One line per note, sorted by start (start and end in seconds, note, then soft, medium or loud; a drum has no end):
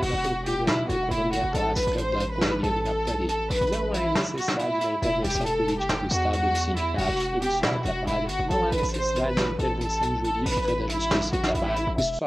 0.02 0.12 E1 loud
0.02 0.43 F#4 medium
0.02 open hi-hat medium
0.13 0.69 E1 loud
0.24 closed hi-hat medium
0.46 0.64 G4 medium
0.46 closed hi-hat medium
0.67 0.88 B2 loud
0.67 0.85 E4 medium
0.67 snare loud
0.89 1.10 E1 loud
0.89 1.07 F#4 medium
0.89 closed hi-hat medium
1.11 1.34 E1 loud
1.11 1.29 E4 medium
1.11 closed hi-hat medium
1.33 1.43 G1 loud
1.33 1.51 F#4 medium
1.33 closed hi-hat medium
1.43 1.54 E1 loud
1.54 1.75 A1 loud
1.54 1.73 A4 loud
1.54 closed hi-hat medium
1.76 1.87 A1 loud
1.76 1.94 B4 medium
1.76 closed hi-hat medium
1.82 closed hi-hat medium
1.87 2.60 A1 loud
1.87 closed hi-hat medium
1.92 closed hi-hat soft
1.98 2.29 C5 medium
1.98 closed hi-hat medium
2.20 closed hi-hat medium
2.31 2.61 B4 medium
2.41 snare loud
2.63 3.08 A1 loud
2.63 2.81 A4 medium
2.63 closed hi-hat medium
2.85 3.26 A4 medium
2.85 closed hi-hat medium
3.07 3.30 B1 loud
3.07 closed hi-hat medium
3.28 3.49 A1 loud
3.28 3.47 A4 medium
3.28 closed hi-hat medium
3.50 3.61 A1 loud
3.50 3.91 B4 medium
3.50 closed hi-hat medium
3.50 open hi-hat medium
3.56 closed hi-hat medium
3.61 4.13 A1 loud
3.61 closed hi-hat medium
3.66 closed hi-hat soft
3.72 closed hi-hat medium
3.93 4.34 E4 medium
3.93 closed hi-hat medium
4.15 snare loud
4.37 4.55 F#4 medium
4.37 closed hi-hat medium
4.48 snare medium
4.58 4.99 E4 medium
4.58 closed hi-hat medium
4.81 closed hi-hat medium
5.02 5.23 E1 loud
5.02 5.20 E4 loud
5.02 closed hi-hat medium
5.24 5.34 E1 loud
5.24 5.42 G4 medium
5.24 closed hi-hat medium
5.29 closed hi-hat medium
5.35 5.80 E1 loud
5.35 closed hi-hat medium
5.40 closed hi-hat soft
5.46 5.77 A4 medium
5.46 closed hi-hat medium
5.68 closed hi-hat medium
5.78 6.09 F#1 loud
5.78 6.09 G4 medium
5.89 snare loud
6.11 6.94 E2 loud
6.11 6.29 F#4 medium
6.11 closed hi-hat medium
6.33 6.74 F#4 medium
6.33 closed hi-hat medium
6.54 closed hi-hat medium
6.76 6.94 E4 medium
6.76 closed hi-hat medium
6.98 7.08 E1 loud
6.98 7.39 F#4 medium
6.98 open hi-hat medium
7.09 7.65 E1 loud
7.20 closed hi-hat medium
7.42 7.60 G4 medium
7.42 closed hi-hat medium
7.63 7.84 B2 loud
7.63 7.81 E4 medium
7.63 snare loud
7.85 8.06 E1 loud
7.85 8.03 F#4 medium
7.85 closed hi-hat medium
8.07 8.30 E1 loud
8.07 8.25 E4 medium
8.07 closed hi-hat medium
8.28 8.39 G1 loud
8.28 8.46 F#4 medium
8.28 closed hi-hat medium
8.39 8.50 E1 loud
8.50 8.71 A1 loud
8.50 8.68 A4 loud
8.50 closed hi-hat medium
8.72 8.82 A1 loud
8.72 8.90 B4 medium
8.72 closed hi-hat medium
8.77 closed hi-hat medium
8.83 9.56 A1 loud
8.83 closed hi-hat medium
8.88 closed hi-hat soft
8.94 9.24 C5 medium
8.94 closed hi-hat medium
9.15 closed hi-hat medium
9.26 9.57 B4 medium
9.37 snare loud
9.59 10.04 A1 loud
9.59 9.77 A4 medium
9.59 closed hi-hat medium
9.81 10.21 A4 medium
9.81 closed hi-hat medium
10.02 10.26 B1 loud
10.02 closed hi-hat medium
10.24 10.45 A1 loud
10.24 10.42 A4 medium
10.24 closed hi-hat medium
10.46 10.56 A1 loud
10.46 10.87 B4 medium
10.46 closed hi-hat medium
10.46 open hi-hat medium
10.51 closed hi-hat medium
10.57 11.30 A1 loud
10.57 closed hi-hat medium
10.62 closed hi-hat soft
10.67 closed hi-hat medium
10.89 11.30 E4 medium
10.89 closed hi-hat medium
11.11 snare loud
11.33 11.54 A1 loud
11.33 11.51 F#4 medium
11.33 closed hi-hat medium
11.44 snare medium
11.54 11.86 A1 loud
11.54 11.95 E4 medium
11.54 closed hi-hat medium
11.76 closed hi-hat medium
11.87 11.98 A1 loud
11.98 12.19 E1 loud
11.98 12.16 E5 medium
11.98 closed hi-hat medium